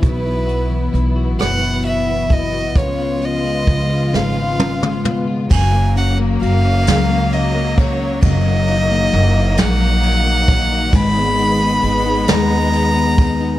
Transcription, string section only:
0.00 2.73 F#3 medium
0.00 5.47 B3 medium
0.00 2.72 E4 medium
2.75 5.48 C#3 medium
2.75 5.48 F3 medium
2.75 5.48 G#3 medium
2.75 5.48 F4 medium
5.50 8.20 C#3 medium
5.50 10.89 F#3 medium
5.50 8.20 A#3 medium
8.23 13.58 D#3 medium
8.23 10.91 A#3 medium
10.92 13.58 G#3 medium
10.92 13.58 B3 loud

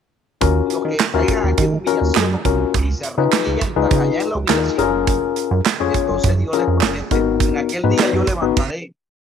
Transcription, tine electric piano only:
0.41 0.91 C#4 medium
0.41 0.91 F4 medium
0.41 0.91 F#4 medium
0.41 0.92 A#4 medium
1.14 1.64 C#4 medium
1.14 1.64 F4 medium
1.14 1.64 F#4 medium
1.14 1.64 A#4 medium
1.87 2.27 C#4 medium
1.87 2.27 F4 medium
1.87 2.27 F#4 medium
1.87 2.27 A#4 loud
2.45 2.74 C#4 medium
2.45 2.74 F4 medium
2.45 2.74 F#4 medium
2.45 2.75 A#4 medium
3.18 3.58 D#4 medium
3.18 3.58 F4 medium
3.18 3.58 G#4 medium
3.18 3.58 B4 loud
3.76 4.26 D#4 medium
3.76 4.26 F4 medium
3.76 4.26 G#4 medium
3.76 4.26 B4 loud
4.49 4.78 D#4 medium
4.49 4.77 F4 medium
4.49 4.77 G#4 medium
4.49 4.78 A#4 medium
4.78 5.60 C#4 medium
4.78 5.60 F4 medium
4.78 5.60 G#4 medium
4.78 5.60 A#4 medium
5.80 6.30 C#4 medium
5.80 6.30 F4 medium
5.80 6.30 G#4 medium
5.80 6.30 C#5 loud
6.53 6.93 C#4 medium
6.53 6.93 F4 medium
6.53 6.93 G#4 medium
6.53 6.93 A#4 medium
7.11 7.69 B3 medium
7.11 7.69 D#4 medium
7.11 7.70 F#4 medium
7.11 7.70 A#4 medium
7.83 8.24 B3 medium
7.83 8.24 D#4 medium
7.83 8.24 F#4 medium
7.83 8.24 B4 medium
8.42 8.57 B3 medium
8.42 8.57 D#4 medium
8.42 8.57 F#4 medium
8.42 8.57 B4 medium

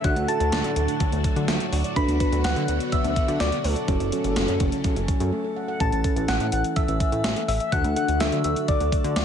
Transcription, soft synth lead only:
0.04 0.30 F#5 loud
0.28 1.72 A5 loud
1.96 2.41 B5 loud
2.44 2.89 F#5 loud
2.92 3.42 E5 loud
3.40 3.66 D5 loud
3.64 5.32 A4 loud
5.80 6.25 A5 loud
6.28 6.51 F#5 loud
6.52 6.63 F#5 loud
6.76 7.44 E5 loud
7.48 7.74 E5 medium
7.72 7.96 F#5 loud
7.96 8.19 F#5 loud
8.21 8.43 E5 loud
8.44 8.70 E5 loud
8.68 9.16 D5 loud
9.16 9.24 D5 loud

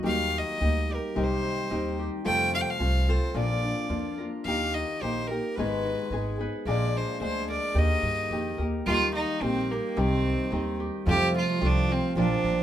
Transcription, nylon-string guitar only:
0.00 0.03 D#3 medium
0.00 0.60 D#3 medium
0.00 0.60 A#3 medium
0.00 0.60 D#4 medium
0.04 0.60 G4 medium
0.61 1.16 A#3 medium
0.61 1.15 D#4 medium
0.61 1.15 G4 medium
1.15 1.70 C3 medium
1.15 1.68 D#3 medium
1.15 1.69 C4 medium
1.15 1.70 D#4 medium
1.15 1.70 G4 medium
1.70 2.25 D#3 medium
1.70 2.25 C4 medium
1.70 2.25 D#4 medium
1.70 2.25 G4 medium
2.25 2.80 F2 medium
2.25 2.80 C3 medium
2.25 2.78 F3 medium
2.25 2.78 A3 medium
2.25 2.79 C4 medium
2.25 2.79 F4 medium
2.79 3.08 F3 soft
2.79 3.08 A3 medium
2.79 3.08 C4 medium
2.79 3.08 F4 medium
3.09 3.34 F3 soft
3.09 3.34 A3 soft
3.09 3.35 C4 soft
3.09 3.34 F4 soft
3.34 3.90 A#2 medium
3.34 3.88 F3 medium
3.34 3.88 A#3 medium
3.34 3.89 D4 medium
3.34 3.90 F4 medium
3.89 4.18 F3 medium
3.89 4.18 A#3 medium
3.89 4.19 D4 medium
3.89 4.18 F4 medium
4.20 4.46 A#3 soft
4.20 4.47 D4 soft
4.20 4.46 F4 soft
4.47 5.01 D#3 medium
4.47 5.02 A#3 medium
4.47 5.02 D#4 medium
4.47 5.03 G4 medium
5.02 5.30 D#3 medium
5.02 5.31 A#3 medium
5.02 5.30 D#4 medium
5.02 5.30 G4 medium
5.31 5.58 A#3 soft
5.31 5.58 D#4 soft
5.31 5.57 G4 soft
5.58 6.12 G#2 medium
5.58 6.12 D#3 medium
5.58 6.11 G#3 medium
5.58 6.11 B3 medium
5.58 6.11 D#4 medium
5.58 6.12 G#4 medium
6.12 6.39 G#3 medium
6.12 6.40 B3 medium
6.12 6.39 D#4 medium
6.12 6.38 G#4 medium
6.39 6.66 G#3 soft
6.39 6.67 B3 medium
6.39 6.67 D#4 medium
6.39 6.66 G#4 soft
6.67 7.21 A#2 medium
6.67 7.18 F3 medium
6.67 7.19 G#3 medium
6.67 7.20 D4 medium
6.67 7.20 G#4 medium
7.20 7.74 F3 medium
7.20 7.75 G#3 medium
7.20 7.75 D4 medium
7.20 7.75 G#4 medium
7.74 8.31 D#3 medium
7.74 8.30 A#3 medium
7.74 8.33 D#4 medium
7.74 8.32 G4 medium
8.31 8.59 D#3 medium
8.31 8.60 A#3 medium
8.31 8.58 D#4 medium
8.31 8.58 G4 medium
8.59 8.87 A#3 soft
8.59 8.86 D#4 soft
8.59 8.86 G4 soft
8.87 9.41 D#3 medium
8.87 9.41 A#3 medium
8.87 9.41 D#4 medium
8.87 9.43 G4 medium
9.42 9.95 D#3 medium
9.42 9.97 A#3 medium
9.42 9.96 D#4 medium
9.42 9.97 G4 medium
9.96 10.52 C3 medium
9.96 10.49 D#3 medium
9.96 10.51 C4 medium
9.96 10.51 D#4 medium
9.96 10.52 G4 medium
10.50 11.06 D#3 medium
10.50 11.06 C4 medium
10.50 11.07 D#4 medium
10.50 11.07 G4 medium
11.06 11.61 F2 medium
11.06 11.61 C3 medium
11.06 11.59 F3 medium
11.06 11.60 A3 medium
11.06 11.60 C4 medium
11.06 11.60 F4 medium
11.61 12.15 F3 medium
11.61 12.15 A3 medium
11.61 12.15 C4 medium
11.61 12.15 F4 medium
12.17 12.62 A#2 medium
12.17 12.62 F3 medium
12.17 12.62 A#3 medium
12.17 12.62 D4 medium
12.17 12.62 F4 medium

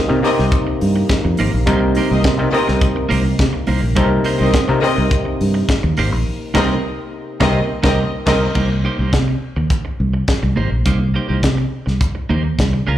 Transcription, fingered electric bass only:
0.10 0.20 C3 loud
0.39 0.49 C2 medium
0.82 1.02 G2 medium
1.25 1.35 F2 medium
1.40 1.50 G#1 medium
1.54 1.64 A#1 medium
1.67 1.99 C2 loud
2.11 2.21 C2 medium
2.25 2.45 C3 medium
2.69 2.89 C2 medium
3.11 3.32 C2 medium
3.39 3.50 C3 loud
3.69 3.79 C2 medium
3.83 3.93 A#1 medium
3.97 4.18 C2 loud
4.41 4.51 C2 medium
4.69 4.79 C3 medium
4.98 5.08 C2 medium
5.41 5.62 G2 medium
5.84 5.94 D#2 medium
5.98 6.12 G#1 medium
6.12 6.22 A#1 medium
6.55 6.75 C2 loud
7.41 7.61 C2 loud
7.84 8.04 C2 loud
8.27 8.47 C2 loud
8.56 8.87 C2 loud
8.99 9.09 C2 medium
9.13 9.34 C3 medium
9.56 9.67 D#2 medium
10.00 10.21 C2 medium
10.43 10.53 C2 medium
10.57 10.68 G#1 medium
10.72 10.82 A#1 medium
10.86 11.17 C2 medium
11.30 11.40 C2 medium
11.43 11.64 C3 medium
11.87 11.97 C2 medium
12.30 12.51 D#2 medium
12.59 12.80 C2 medium
12.88 12.98 C#2 medium

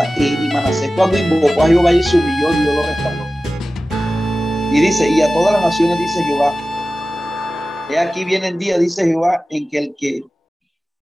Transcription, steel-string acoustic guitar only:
0.20 0.41 C#3 medium
0.20 0.41 E3 medium
0.20 0.41 A3 medium
0.20 0.42 C#4 medium
0.20 0.42 F#4 medium
0.66 0.77 C#3 medium
0.66 0.77 E3 medium
0.66 0.78 A3 medium
0.66 0.78 C#4 medium
0.66 0.78 F#4 medium
1.13 1.34 C#3 medium
1.13 1.34 E3 medium
1.13 1.35 A3 medium
1.13 1.35 C#4 medium
1.13 1.35 F#4 medium
1.60 1.71 C#3 medium
1.60 1.71 E3 medium
1.60 1.71 A3 medium
1.60 1.71 C#4 medium
1.60 1.71 F#4 medium
2.06 2.28 E3 medium
2.06 2.28 B3 medium
2.06 2.28 C#4 medium
2.06 2.28 G#4 medium
2.52 2.63 E3 medium
2.52 2.63 B3 medium
2.52 2.64 C#4 medium
2.52 2.64 G#4 medium
2.98 3.20 E3 medium
2.98 3.20 B3 medium
2.98 3.21 C#4 medium
2.98 3.21 G#4 medium
3.44 3.56 E3 medium
3.44 3.56 B3 medium
3.44 3.56 C#4 medium
3.44 3.57 G#4 medium
3.90 8.29 A2 medium
3.90 8.30 C#3 medium
3.90 8.31 E3 medium
3.90 8.31 A3 medium
3.90 8.32 C#4 medium
3.90 8.32 F#4 medium

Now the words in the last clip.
y Manasés cuando invocó a Jehová y se humilló, Dios lo restauró. Y dice, y a todas las naciones dice Jehová, He aquí viene el día, dice Jehová, en que el que,